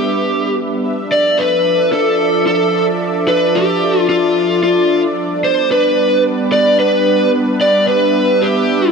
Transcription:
Already playing: G3 B3 D4 G4 B4 E5
0.85 F3 D4 A4 D5 E5
1.12 D5
1.39 B4
1.92 A4
2.47 A4
3.28 B4
3.55 G4
4.09 F4
4.63 F4
5.17 G3 B3 B4
5.44 C5
5.71 B4
6.52 D5
6.79 B4
7.34 E5
7.61 D5
7.88 B4
8.42 G4

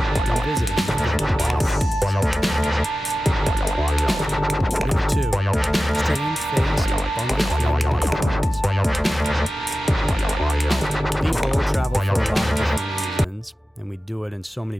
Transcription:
Already playing: G1 D4 G4 A#4 A5
0.15 G1, kick, closed hi-hat
0.26 closed hi-hat
0.36 closed hi-hat
0.57 kick, closed hi-hat
0.67 finger snap, closed hi-hat
0.78 snare, clap
0.88 G1, closed hi-hat
0.98 D2, closed hi-hat
1.19 G1, finger snap, closed hi-hat
1.29 kick
1.39 D2 D4 G4 A#4, open hi-hat
1.45 closed hi-hat
1.50 finger snap
1.60 G1, kick, closed hi-hat, crash
1.81 kick, closed hi-hat
1.92 closed hi-hat
2.02 G2, closed hi-hat
2.22 D2, kick, closed hi-hat
2.33 finger snap, closed hi-hat
2.43 snare, clap
2.64 D4 G4 A#4, closed hi-hat
2.84 closed hi-hat
3.05 open hi-hat
3.10 closed hi-hat
3.26 G1, kick, closed hi-hat
3.46 G1, kick, closed hi-hat
3.57 closed hi-hat
3.67 closed hi-hat
3.78 D2
3.88 closed hi-hat
3.98 finger snap, closed hi-hat
4.09 snare, clap
4.19 G1, closed hi-hat
4.29 closed hi-hat
4.50 finger snap, closed hi-hat
4.60 kick
4.71 open hi-hat
4.76 closed hi-hat
4.81 G1, finger snap
4.91 G1, kick, closed hi-hat
5.12 kick, closed hi-hat
5.23 closed hi-hat
5.33 G2, closed hi-hat
5.53 D2, kick, closed hi-hat
5.64 finger snap, closed hi-hat
5.74 snare, clap
5.95 D4 G4 A#4, closed hi-hat
6.15 closed hi-hat
6.36 open hi-hat
6.41 closed hi-hat
6.57 G1, kick, closed hi-hat
6.77 G1, kick, closed hi-hat
6.88 closed hi-hat
6.98 closed hi-hat
7.19 closed hi-hat
7.29 G1, finger snap, closed hi-hat
7.40 snare, clap
7.50 D2, closed hi-hat
7.60 closed hi-hat
7.81 finger snap, closed hi-hat
7.91 kick
8.02 open hi-hat, zap
8.07 closed hi-hat
8.12 G1, finger snap
8.22 G1, kick, closed hi-hat
8.43 kick, closed hi-hat
8.54 closed hi-hat
8.64 G2, closed hi-hat
8.84 D2, kick, closed hi-hat
8.95 finger snap, closed hi-hat
9.05 snare, clap
9.26 D4 G4 A#4, closed hi-hat
9.46 closed hi-hat
9.67 open hi-hat
9.72 closed hi-hat
9.88 G1, kick, closed hi-hat
10.08 G1, kick, closed hi-hat
10.19 closed hi-hat
10.29 closed hi-hat
10.40 D2
10.50 closed hi-hat
10.60 finger snap, closed hi-hat
10.71 snare, clap
10.81 G1, closed hi-hat
10.91 closed hi-hat
11.12 finger snap, closed hi-hat
11.22 kick
11.33 open hi-hat
11.38 closed hi-hat
11.43 G1, finger snap
11.53 G1, kick, closed hi-hat
11.74 kick, closed hi-hat
11.84 closed hi-hat
11.95 G2, closed hi-hat
12.15 D2, kick, closed hi-hat
12.26 finger snap, closed hi-hat
12.36 snare, clap
12.57 D4 G4 A#4, closed hi-hat
12.78 closed hi-hat
12.98 open hi-hat
13.04 closed hi-hat
13.19 G1, kick, closed hi-hat

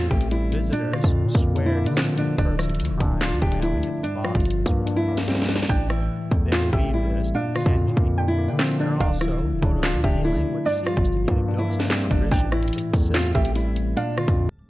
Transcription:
Already playing: A2 E3 A3 C4
0.11 A1 A3 G4, kick
0.21 closed hi-hat
0.31 G3 E4, closed hi-hat
0.52 closed hi-hat
0.72 A#2 D4, closed hi-hat
0.93 D3 F4, cross-stick
1.04 F2, kick, closed hi-hat
1.25 A#2
1.35 F2 A#3, kick, closed hi-hat
1.56 D4, closed hi-hat
1.66 E4
1.76 A#3
1.86 D3 D4, closed hi-hat
1.97 F3 C4, snare, clap, closed hi-hat
2.18 D4, closed hi-hat
2.38 D1 D3 D4, kick, closed hi-hat
2.59 F3 E4, cross-stick
2.69 closed hi-hat
2.75 closed hi-hat
2.80 D2, closed hi-hat
2.85 closed hi-hat
2.90 D1
3.00 D1 D4, kick, closed hi-hat
3.21 F4 D5, snare, clap, closed hi-hat
3.31 D2
3.42 D1 D4 G4, kick
3.52 closed hi-hat
3.62 A3 E4, closed hi-hat
3.73 D2
3.83 closed hi-hat
4.03 G2 D4, closed hi-hat
4.24 F3 F4, cross-stick
4.35 G1, kick, closed hi-hat
4.40 closed hi-hat
4.45 closed hi-hat
4.50 closed hi-hat
4.66 G2 A#3, kick, closed hi-hat
4.86 D4, closed hi-hat
4.96 E4
5.08 A#3
5.17 D4, snare, closed hi-hat
5.28 G3 C4, snare, closed hi-hat
5.35 snare
5.42 snare
5.49 D4, snare, open hi-hat
5.56 snare
5.63 snare
5.69 A1 A2 D4 G5, kick
5.90 E3 E4, cross-stick
6.31 E2 A3, kick
6.52 C4 F4, snare, clap
6.73 A1 A3 G4 E5, kick
6.94 G3 E4
7.34 A#2 D4 F5
7.55 D3 F4, cross-stick
7.66 F2, kick
7.87 A#2
7.97 F2 A#3, kick
8.18 D4 G5
8.28 E4
8.38 A#3
8.48 D3 D4
8.59 F3 C4, snare, clap
8.80 D4
9.00 D1 D3 D4 F5, kick
9.21 F3 E4, cross-stick
9.42 D2
9.52 D1
9.62 D1 D4, kick
9.83 F4 D5, snare, clap
9.94 D2
10.04 D1 D4 G4 E5, kick
10.24 A3 E4
10.35 D2
10.65 G2 D4 D5
10.86 F3 F4, cross-stick
10.97 G1, kick
11.28 G2 A#3, kick
11.48 D4
11.59 E4
11.70 A#3
11.79 D4, snare
11.90 G3 C4, snare, clap
12.11 G1 D4, kick
12.31 A1 A2 D4 G5, kick, closed hi-hat
12.52 E3 E4, cross-stick
12.63 closed hi-hat
12.68 closed hi-hat
12.73 closed hi-hat
12.78 closed hi-hat
12.93 E2 A3, kick, closed hi-hat
13.14 C4 F4, snare, clap, closed hi-hat
13.35 A1 A3 G4 E5, kick
13.45 closed hi-hat
13.55 G3 E4, closed hi-hat
13.76 closed hi-hat
13.97 A#2 D4 F5, closed hi-hat
14.17 D3 F4, cross-stick
14.28 F2, kick, closed hi-hat

